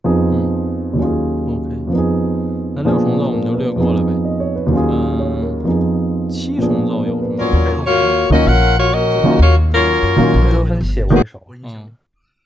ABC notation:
X:1
M:4/4
L:1/16
Q:"Swing" 1/4=128
K:Ebm
V:1 name="Saxophone section"
z16 | z16 | z16 | z12 z2 [G,DFB]2- |
[G,DFB]2 [B,FGd]4 [DGBe]2 [DFBg]2 [B,FGd]2 [DGBe]4 | [B,FGd]2 [G,DFB]8 z4 [G,CEA]2 |]
V:2 name="Grand piano"
z16 | z12 B2 c2- | c z3 (3e2 d2 c2 z4 d2 B2- | B z8 z3 (3B2 c2 =d2 |
z16 | z16 |]
V:3 name="Grand piano"
[F,,F,CEA]8 [E,,E,G,DFA]8 | [F,,F,CEA]8 [B,,F,C=DA]8 | [F,,F,CEA]8 [E,,E,G,DFA]8 | [F,,F,CEA]8 [B,,F,C=DA]8 |
z6 [E,G,B,DF]2 z6 [E,G,B,DF]2 | z6 [E,G,B,DF]2 z6 [E,A,B,CG]2 |]
V:4 name="Upright bass" clef=bass
z16 | z16 | z16 | z16 |
E,,6 =D,,2 B,,,6 z2 | E,,4- (3E,,2 G,,2 B,,2 B,,,4 =G,,,4 |]